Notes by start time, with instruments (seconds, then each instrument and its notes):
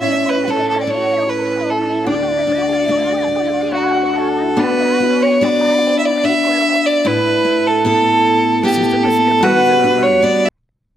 Already playing: steel-string acoustic guitar A2 E4, harp B3 C#4, fiddle E5
0.08 steel-string acoustic guitar C#4
0.29 fiddle B4
0.48 steel-string acoustic guitar C#4 E4 A4, fiddle A4
0.69 fiddle A4
0.81 fiddle D5
0.87 steel-string acoustic guitar E4, fiddle C#5
1.29 fiddle B4
1.70 fiddle A4
2.06 steel-string acoustic guitar D2, harp D4, fiddle D5
2.47 steel-string acoustic guitar D4
2.88 steel-string acoustic guitar A3 D4 F#4
3.28 steel-string acoustic guitar A3
3.72 harp F#4, fiddle F#4
4.16 fiddle A4
4.57 steel-string acoustic guitar B3, harp D4, fiddle B4
5.00 steel-string acoustic guitar F#4
5.22 fiddle C#5
5.41 steel-string acoustic guitar D4 F#4 B4, fiddle D5
5.99 fiddle E5
6.05 fiddle D5
6.24 steel-string acoustic guitar D4 F#4 B4, fiddle E5
6.86 fiddle D5
7.05 steel-string acoustic guitar A2, harp E4, fiddle B4
7.45 steel-string acoustic guitar E4
7.67 fiddle A4
7.85 steel-string acoustic guitar B3 E4 A4, fiddle A4
8.63 steel-string acoustic guitar B3 E4 A4, fiddle G4
9.03 fiddle A4
9.43 steel-string acoustic guitar G3, harp F#4, fiddle B4
9.84 steel-string acoustic guitar D4
10.03 fiddle C#5
10.22 steel-string acoustic guitar B3 D4, fiddle D5
10.46 fiddle E5